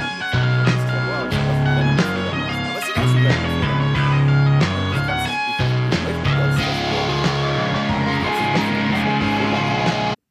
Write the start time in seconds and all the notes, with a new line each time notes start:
Already playing: G#3 C#4 G#4
0.00 G#5, open hi-hat
0.22 F#5
0.33 B1 B2, kick
0.39 F#5
0.43 F5
0.65 D#5, snare, open hi-hat
0.89 F5
1.31 C#1 C#2, kick, open hi-hat
1.66 F#5
1.81 G#5
1.97 F#1 F#2 F5, snare, open hi-hat
2.16 C#5
2.30 C#1 C#2 D#5
2.49 F5, snare
2.64 open hi-hat
2.83 D#5
2.96 B1 B2 C#5, kick
3.16 D#5
3.29 E1 E2 F5, snare, open hi-hat
3.45 C#5
3.62 C#1 C#2 B4, kick
3.80 C#5
3.95 C#1 C#2 B4, kick, open hi-hat
4.13 D#5
4.28 F5
4.46 D#5
4.60 F#1 F#2 C#5, snare, open hi-hat
4.92 C#1 C#2 F5
5.08 F#5
5.25 G#5, open hi-hat
5.59 B1 B2, kick
5.91 E1 E2, snare, open hi-hat
6.25 C#1 C#2 F5, kick, snare
6.56 C#1 C#2 G#2 C#3 G#3 C#4 F4 G#4 D#5, kick, open hi-hat
6.60 F4
6.91 G#2 C#3 G#3 F4 C#5
7.07 C#2 C#3 G#3 F4
7.23 C#2 G#2 C#3 G#3 F4, snare, open hi-hat
7.56 A#1
7.73 C#3 G#3 F4, kick, snare
7.88 F1 A#4, kick, open hi-hat
8.06 C#3 G#3 F4
8.22 G#2 C#3 G#3 F4 G#4, kick
8.38 G#1 C#3 G#3 F4
8.54 C#2 G#2 C#3 G#3 F4 A#4, snare, open hi-hat
8.71 C#3 G#3 F4
8.88 F1 G#2 C#3 G#3 F4 G#4
9.05 C#3 G#3 F4
9.20 G#1 C#2 G#2 C#3 G#3 F4, kick, open hi-hat
9.53 G#2 C#3 G#3 F4, snare
9.70 A#1 C#3 G#3 F4
9.85 C#2 G#2 C#3 G#3 F4, snare, open hi-hat